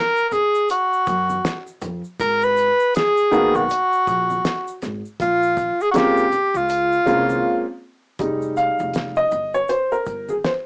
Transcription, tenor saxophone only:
0.00 0.29 A#4 loud
0.29 0.70 G#4 medium
0.29 0.34 A#4 medium
0.71 1.79 F#4 medium
2.21 2.45 A#4 loud
2.44 2.96 B4 loud
2.96 3.57 G#4 loud
3.55 4.83 F#4 medium
5.22 5.83 F4 medium
5.82 5.90 G#4 medium
5.91 5.98 F#4 medium
5.97 6.59 G4 medium
6.57 7.83 F4 medium

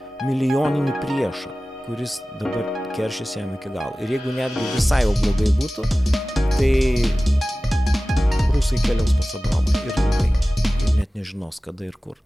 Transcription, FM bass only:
4.78 5.12 D#1 loud
5.16 5.44 D#1 loud
5.46 5.59 C#2 loud
5.83 5.90 D#1 medium
6.06 6.12 C#2 medium
6.36 6.56 G#1 loud
6.59 6.93 D#1 loud
6.96 7.25 D#1 loud
7.26 7.39 C#2 loud
7.64 7.70 D#1 medium
7.87 7.93 C#2 medium
8.17 8.37 G#1 loud
8.39 8.73 D#1 loud
8.77 9.05 D#1 loud
9.07 9.20 C#2 loud
9.44 9.51 D#1 medium
9.67 9.73 C#2 medium
9.97 10.17 G#1 loud
10.20 10.53 D#1 loud
10.57 10.85 D#1 loud
10.87 11.00 C#2 loud

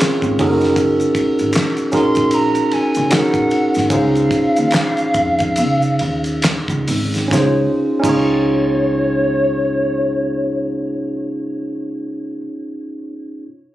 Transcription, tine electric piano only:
0.00 0.40 C4 medium
0.00 0.39 C#4 medium
0.00 0.40 F4 medium
0.00 0.39 G#4 medium
0.00 0.40 A#4 medium
0.00 0.40 C#5 loud
0.39 1.64 C#4 medium
0.39 1.64 D#4 medium
0.39 1.64 F#4 medium
0.39 1.64 G#4 medium
0.39 0.48 A4 medium
0.49 1.68 A#4 loud
1.92 2.22 C#4 medium
1.92 2.22 D#4 medium
1.92 2.22 F#4 medium
1.92 2.22 G#4 medium
1.92 2.23 A#4 medium
3.10 3.40 C#4 medium
3.10 3.41 D#4 medium
3.10 3.41 F#4 medium
3.10 3.41 G#4 medium
3.10 3.42 A#4 medium
3.90 4.21 C#4 medium
3.90 4.21 D#4 medium
3.90 4.22 F4 medium
3.90 4.22 G#4 medium
3.90 4.23 C5 medium
7.28 7.58 C#4 medium
7.28 7.59 D#4 medium
7.32 7.60 F4 medium
7.32 7.62 G#4 medium
7.38 7.63 C5 medium
8.00 12.37 C#4 loud
8.00 12.38 D#4 medium
8.04 12.39 F4 medium
8.04 12.41 G#4 medium
8.09 12.42 C#5 loud

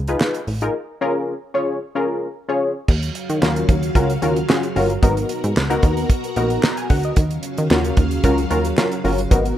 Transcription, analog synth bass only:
0.00 0.16 C#2 loud
0.47 0.69 A1 medium
2.88 3.10 D#2 loud
3.30 3.40 D#3 loud
3.42 3.64 D#2 loud
3.69 3.91 D#2 loud
3.95 4.17 C#2 medium
4.22 4.44 D#2 medium
4.76 4.98 G1 loud
5.03 5.25 G#1 loud
5.44 5.54 G#2 loud
5.57 5.79 C#2 medium
5.83 6.05 D#2 loud
6.36 6.58 A#1 loud
6.90 7.12 D2 medium
7.17 7.39 D#2 medium
7.58 7.68 D#3 loud
7.70 7.92 D#2 medium
7.97 8.19 D#2 loud
8.24 8.46 C#2 medium
8.51 8.73 D#2 loud
9.05 9.27 G1 loud
9.31 9.53 G#1 loud

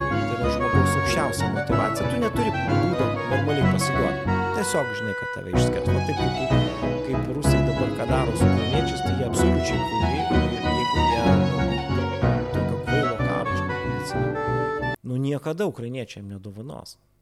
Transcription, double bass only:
0.10 0.24 G#1 medium
0.43 0.56 C#2 medium
0.74 0.87 F#1 medium
1.06 1.19 C#2 soft
1.38 1.51 F#1 soft
1.70 1.84 A1 medium
2.02 2.16 E1 soft
2.34 2.48 A1 soft
2.50 2.66 F#1 soft
2.66 2.80 G#1 medium
2.99 3.12 G#1 soft
3.30 3.43 G#1 soft
3.62 3.75 F#1 medium
3.94 4.07 C#2 soft
4.26 4.39 F#1 medium
5.54 5.67 B1 medium
5.86 5.99 F#1 medium
6.19 6.32 B1 medium
6.51 6.63 B1 medium
6.82 6.95 B1 medium
7.13 7.26 B1 medium
7.45 7.58 C#2 medium
7.77 7.90 G#1 medium
8.09 8.22 C#2 medium
8.41 8.54 F#1 medium
8.73 8.86 C#2 medium
9.06 9.19 F#1 soft
9.22 9.37 D2 soft
9.38 9.51 E2 medium
9.70 9.82 B1 medium
10.02 10.14 E2 soft
10.34 10.46 D#2 medium
10.65 10.77 D#2 medium
10.95 11.09 D#2 medium
11.28 11.40 F#1 medium
11.59 11.72 C#2 medium
11.91 12.04 F#1 medium
12.22 12.35 B1 medium
12.54 12.67 F#1 soft
12.87 13.00 B1 soft
13.19 13.32 B1 medium
13.51 13.64 F#1 soft
13.83 13.97 B1 soft
14.15 14.28 B1 medium
14.47 14.61 B1 soft
14.80 14.93 B1 soft

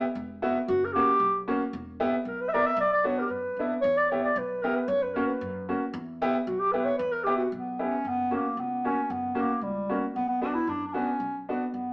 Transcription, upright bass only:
0.15 0.47 E1 loud
0.68 1.00 F#1 loud
1.19 1.52 B1 loud
1.73 2.05 E1 loud
2.25 2.57 B1 loud
2.77 3.09 B1 loud
3.30 3.54 F#2 medium
3.57 3.81 E2 medium
3.84 4.16 E2 loud
4.36 4.68 B1 loud
4.88 5.20 F#2 loud
5.41 5.73 F#2 loud
5.94 6.25 E2 loud
6.47 6.79 B1 loud
6.99 7.31 E2 loud
7.52 7.84 B1 loud
8.05 8.36 F#1 medium
8.57 8.89 C#2 medium
9.10 9.42 F#1 medium
9.61 9.94 C#2 medium
10.16 10.48 B1 medium
10.67 10.99 F#2 medium
11.20 11.52 B1 medium
11.74 11.93 F#2 medium

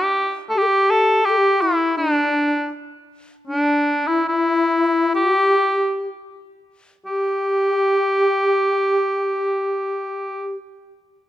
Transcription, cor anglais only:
0.00 0.38 G4 medium
0.50 0.59 A4 medium
0.58 0.92 G4 medium
0.90 1.27 A4 medium
1.25 1.62 G4 medium
1.61 1.96 E4 medium
1.97 2.67 D4 medium
3.47 4.09 D4 medium
4.07 4.28 E4 medium
4.28 5.10 E4 medium
5.15 6.04 G4 medium
7.06 10.55 G4 medium

